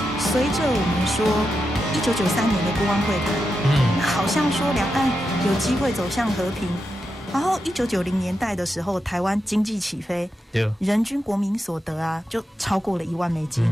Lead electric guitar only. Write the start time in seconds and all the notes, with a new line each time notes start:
Already playing: E4 E5
0.13 D4 D5
0.52 C4 C5
0.76 C4 C5
1.25 D4 D5
1.75 D#4 D#5
2.13 G4 G5
2.27 G#4 G#5
2.76 A#4 A#5
3.01 C5 C6
3.76 F4 F5
4.14 D#4 D#5
4.25 D4 D5
4.53 C4 C5
4.76 C4 C5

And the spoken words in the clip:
随着我们说一九九三年的国安会谈，嗯，那好像说两岸有机会走向和平。然后，一九九零年代的时候，台湾经济起飞，对人均国民所得啊，就超过了一万美金。